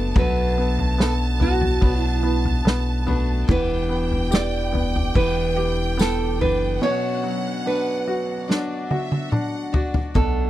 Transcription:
0.00 0.13 F#1 loud
0.00 0.15 A3 soft
0.00 0.58 B3 medium
0.00 0.16 D4 soft
0.00 0.15 F#4 medium
0.00 0.13 A4 medium
0.00 3.44 A5 loud
0.15 1.78 B1 loud
0.15 1.82 B2 medium
0.15 1.80 F#3 medium
0.15 3.45 F#3 medium
0.15 1.81 A3 medium
0.15 1.82 D4 medium
0.15 1.82 F#4 medium
0.15 kick loud
0.15 floor tom loud
0.19 1.02 B4 medium
0.58 0.97 B3 soft
0.79 floor tom medium
0.98 1.38 B3 medium
0.98 1.13 A4 medium
0.98 snare loud
1.40 1.80 B3 medium
1.40 1.99 F#4 medium
1.40 floor tom medium
1.61 floor tom medium
1.81 2.62 B1 loud
1.81 3.06 F#3 medium
1.81 3.07 A3 medium
1.81 2.22 B3 medium
1.81 3.07 D4 medium
1.81 3.05 F#4 medium
1.81 kick loud
1.81 floor tom medium
1.99 2.21 E4 medium
2.23 2.64 B3 medium
2.45 floor tom medium
2.65 3.44 B1 medium
2.65 3.05 B3 medium
2.65 snare loud
3.06 3.49 A3 soft
3.06 3.47 B3 medium
3.06 3.49 D4 soft
3.06 3.48 F#4 medium
3.06 floor tom medium
3.47 5.11 E1 loud
3.47 5.13 E3 medium
3.47 5.15 B3 medium
3.47 5.15 D4 medium
3.47 5.15 G4 medium
3.47 4.29 B4 loud
3.47 6.81 G5 loud
3.47 kick loud
3.47 floor tom loud
3.89 4.71 B3 soft
4.12 floor tom medium
4.31 5.55 G4 medium
4.31 5.16 D5 medium
4.31 snare loud
4.31 tambourine medium
4.72 5.96 B3 medium
4.72 floor tom medium
4.96 floor tom medium
5.14 6.42 E1 loud
5.14 6.40 E3 medium
5.14 6.39 E3 medium
5.14 6.41 B3 medium
5.14 6.41 D4 medium
5.14 6.38 G4 medium
5.14 5.95 B4 medium
5.14 kick loud
5.56 6.78 G4 medium
5.97 6.79 B3 medium
5.97 6.41 A4 medium
5.97 snare loud
5.97 tambourine medium
6.40 6.79 F#1 medium
6.40 6.81 E3 medium
6.40 6.83 B3 soft
6.40 6.82 D4 soft
6.40 6.82 G4 soft
6.40 6.83 B4 medium
6.40 floor tom medium
6.81 8.48 B2 medium
6.81 10.11 B2 medium
6.81 8.47 F#3 medium
6.81 8.50 C#4 medium
6.81 8.49 D4 medium
6.81 8.50 F#4 medium
6.81 7.62 C#5 loud
6.81 8.48 F#5 medium
7.24 8.86 F#3 medium
7.66 8.48 D4 medium
7.66 9.29 B4 medium
8.08 8.90 F#4 medium
8.48 10.15 F#3 medium
8.48 9.75 D4 medium
8.48 9.31 D4 medium
8.48 9.73 F#4 medium
8.48 8.90 D5 medium
8.48 snare medium
8.90 9.73 F#4 medium
8.90 9.32 E5 medium
8.90 high tom medium
9.12 high tom medium
9.32 10.13 D4 medium
9.32 9.74 F#5 medium
9.32 mid tom medium
9.73 10.16 D4 soft
9.73 10.15 F#4 soft
9.73 10.14 F#4 medium
9.73 10.16 D5 medium
9.73 floor tom loud
9.94 floor tom medium
10.14 10.49 B1 loud
10.14 10.49 B2 medium
10.14 10.49 F#3 medium
10.14 10.49 A3 medium
10.14 10.49 D4 medium
10.14 10.49 F#4 medium
10.14 10.49 A4 medium
10.14 kick loud
10.14 floor tom loud

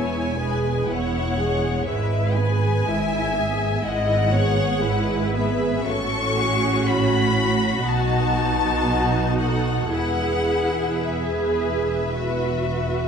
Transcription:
0.00 0.77 E1 soft
0.00 0.77 E2 soft
0.00 0.36 B3 soft
0.00 0.36 E4 soft
0.00 0.40 C#5 soft
0.00 0.89 G#5 soft
0.40 0.89 G#3 soft
0.40 0.89 G#4 soft
0.40 0.88 B4 soft
0.88 1.75 E1 soft
0.88 1.75 E2 soft
0.88 1.38 B3 soft
0.88 1.38 E4 soft
0.88 1.88 C#5 soft
0.88 1.87 F#5 soft
1.38 1.86 G#3 soft
1.38 1.87 G#4 soft
1.87 2.75 G#1 soft
1.87 2.75 G#2 soft
1.87 2.33 G#3 soft
1.87 2.33 E4 soft
1.87 2.87 B4 soft
1.87 2.36 E5 soft
2.35 2.86 B3 soft
2.35 2.86 G#4 soft
2.35 3.83 G#5 medium
2.86 3.73 G#1 soft
2.86 3.72 G#2 soft
2.86 3.36 G#3 soft
2.86 3.36 E4 soft
2.86 3.84 E5 soft
3.34 3.83 B3 soft
3.34 3.83 G#4 soft
3.83 4.71 G#1 soft
3.83 4.70 G#2 soft
3.83 4.29 G#3 soft
3.83 4.29 E4 soft
3.83 4.33 D#5 soft
3.83 5.35 F#5 medium
4.32 4.82 B3 soft
4.32 4.82 G#4 soft
4.32 4.82 C#5 soft
4.82 5.75 G#1 soft
4.82 5.74 G#2 soft
4.82 5.34 G#3 soft
4.82 5.34 E4 soft
4.82 5.87 B4 soft
5.35 5.87 B3 soft
5.35 5.87 G#4 soft
5.35 5.86 E5 medium
5.87 7.81 A1 soft
5.87 7.81 A2 soft
5.87 7.81 C#4 soft
5.87 7.81 F#4 soft
5.87 6.36 A4 soft
5.87 6.86 C#6 medium
6.36 6.85 G#4 soft
6.86 8.85 F#4 soft
6.86 7.86 B5 medium
7.85 9.92 B1 soft
7.85 9.92 B2 soft
7.85 9.88 D#4 soft
7.85 9.88 F#4 soft
7.85 9.39 A5 medium
8.87 9.37 F#4 soft
9.37 9.91 A4 soft
9.37 9.91 F#5 soft
9.92 13.07 E1 soft
9.92 13.07 E2 soft
9.92 11.01 E4 soft
9.92 11.01 G#4 soft
9.92 13.07 B4 soft
9.92 11.01 F#5 medium
11.02 12.11 G#4 soft
11.02 13.07 E5 soft
12.16 13.07 F#4 soft

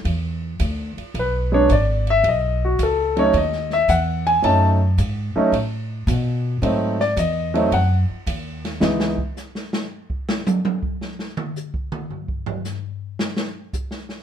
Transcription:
0.05 0.58 E2 medium
0.05 kick soft
0.05 ride medium
0.60 0.95 D2 medium
0.60 kick soft
0.60 hi-hat pedal soft
0.60 ride medium
0.97 muted upright bass stroke soft
0.97 ride soft
1.14 1.68 B1 medium
1.14 kick soft
1.14 ride medium
1.19 1.54 B4 medium
1.52 1.68 F#3 medium
1.52 1.68 G#3 medium
1.52 1.68 B3 medium
1.52 1.68 D4 medium
1.52 1.70 C#5 medium
1.69 2.22 G#1 medium
1.69 2.07 D5 medium
1.69 hi-hat pedal soft
1.69 ride medium
2.07 2.25 E5 loud
2.07 ride soft
2.24 2.77 B1 medium
2.24 kick soft
2.24 ride medium
2.29 2.63 D#5 medium
2.65 2.80 F#4 medium
2.79 3.32 C#2 medium
2.79 kick soft
2.79 hi-hat pedal medium
2.79 ride medium
2.83 3.18 A4 medium
3.17 3.32 F#3 medium
3.17 3.33 A3 medium
3.17 3.33 C#4 medium
3.17 3.33 D#4 medium
3.17 3.35 C#5 loud
3.17 ride soft
3.33 3.87 D#2 medium
3.33 3.72 D#5 medium
3.33 ride medium
3.52 snare soft
3.70 3.89 E5 medium
3.70 snare soft
3.88 4.42 E2 medium
3.88 4.26 F#5 medium
3.88 kick soft
3.88 hi-hat pedal medium
3.88 ride medium
4.27 4.43 G#5 medium
4.27 ride soft
4.42 4.96 F#2 medium
4.42 4.77 F#3 medium
4.42 4.77 A3 medium
4.42 4.77 C#4 medium
4.42 4.78 D#4 medium
4.42 4.67 A5 medium
4.42 kick soft
4.42 ride medium
4.98 5.33 G#2 loud
4.98 kick soft
4.98 hi-hat pedal medium
4.98 ride medium
5.36 5.51 F#3 medium
5.36 5.51 A3 medium
5.36 5.52 C#4 medium
5.36 5.52 D#4 medium
5.36 muted upright bass stroke soft
5.52 6.06 A2 medium
5.52 kick soft
5.52 ride medium
6.07 6.60 B2 loud
6.07 hi-hat pedal medium
6.07 ride medium
6.62 7.15 G#2 medium
6.62 6.96 F#3 medium
6.62 6.96 A3 medium
6.62 6.96 C4 medium
6.62 6.97 D#4 medium
6.62 kick soft
6.62 ride medium
7.00 7.17 D5 medium
7.00 snare soft
7.17 7.70 E2 medium
7.17 7.69 D#5 medium
7.17 kick soft
7.17 hi-hat pedal medium
7.17 ride medium
7.54 7.70 F#3 medium
7.54 7.70 A3 medium
7.54 7.70 C4 medium
7.54 7.71 D#4 medium
7.54 ride soft
7.72 8.07 F#2 medium
7.72 7.96 F#5 medium
7.72 kick soft
7.72 ride medium
8.09 muted upright bass stroke soft
8.27 8.80 D#2 medium
8.27 kick soft
8.27 hi-hat pedal medium
8.27 ride medium
8.65 snare medium
8.65 ride soft
8.80 9.18 C#2 medium
8.80 9.15 E3 medium
8.80 9.15 G#3 medium
8.80 9.15 B3 medium
8.80 9.16 D#4 medium
8.80 snare loud
9.00 snare medium
9.18 kick medium
9.37 snare soft
9.37 hi-hat pedal medium
9.55 snare medium
9.73 snare loud
10.10 kick medium
10.29 snare medium
10.47 hi-hat pedal medium
10.47 high tom loud
10.65 high tom medium
10.83 kick medium
11.01 snare soft
11.19 snare soft
11.37 mid tom medium
11.56 hi-hat pedal medium
11.74 kick medium
11.92 mid tom medium
12.11 floor tom soft
12.28 kick medium
12.46 floor tom medium
12.65 snare soft
12.65 hi-hat pedal medium
13.19 snare loud
13.37 snare medium
13.73 kick medium
13.73 hi-hat pedal medium
13.91 snare soft
14.09 snare soft

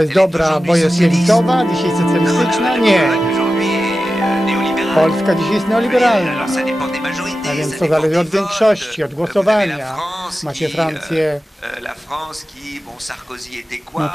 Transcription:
0.25 2.51 F3 medium
0.74 5.67 E4 medium
0.97 3.41 D4 medium
1.24 3.41 A4 medium
2.50 7.04 G3 medium
3.20 9.30 C4 medium
3.50 4.76 B4 medium
4.22 9.27 G5 medium
5.79 9.30 D4 medium
5.79 7.94 C5 medium
6.47 11.53 C4 medium
7.03 9.30 F3 medium
7.61 8.97 G4 medium
8.06 9.30 A4 medium

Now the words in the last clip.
jest dobra, bo jest lewicowa, dzisiaj socjalistyczna? Nie. Polska dzisiaj jest neoliberalna. A więc to zależy od większości, od głosowania. Macie Francję. No